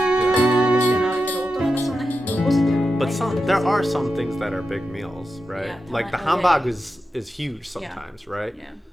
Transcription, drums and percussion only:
0.21 tambourine
0.36 tambourine
0.51 tambourine
0.81 tambourine
1.12 tambourine
1.27 tambourine
1.77 tambourine
2.10 tambourine
2.27 tambourine

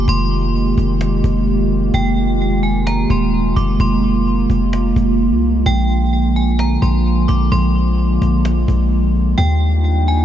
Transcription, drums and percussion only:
0.08 cajon bass
0.31 cajon slap
0.54 cajon slap
0.78 cajon bass
1.01 cajon slap
1.24 cajon bass
1.47 cajon slap
1.71 cajon slap
1.94 cajon bass
2.17 cajon slap
2.40 cajon slap
2.64 cajon slap
2.87 cajon slap
3.10 cajon bass
3.33 cajon slap
3.57 cajon bass
3.80 cajon bass
4.03 cajon slap
4.09 cajon slap
4.15 cajon slap
4.21 cajon slap
4.26 cajon slap
4.50 cajon bass
4.73 cajon slap
4.96 cajon bass
5.20 cajon slap
5.43 cajon slap
5.66 cajon bass
5.89 cajon slap
6.12 cajon slap
6.36 cajon slap
6.59 cajon slap
6.82 cajon bass
7.06 cajon slap
7.29 cajon bass
7.52 cajon bass
7.75 cajon slap
7.98 cajon slap
8.22 cajon bass
8.45 cajon slap
8.68 cajon bass
8.92 cajon slap
9.15 cajon slap
9.38 cajon bass
9.61 cajon slap
9.84 cajon slap
10.08 cajon slap

